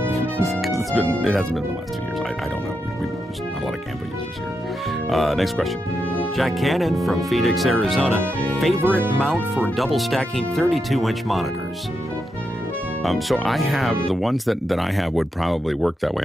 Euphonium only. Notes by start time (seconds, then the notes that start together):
Already playing: D#4
0.87 C#4
1.38 B3
1.87 A#3
2.36 D#4
2.61 C#4
2.87 D4
3.11 D#4
3.38 F4
3.62 D4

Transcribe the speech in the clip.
because it's been it hasn't been in the last two years. I, I don't know. We, we there's not a lot of Canva users here. Uh, next question. Jack Cannon from Phoenix, Arizona. Favorite mount for double stacking 32 inch monitors? Um, so I have the ones that that I have would probably work that way.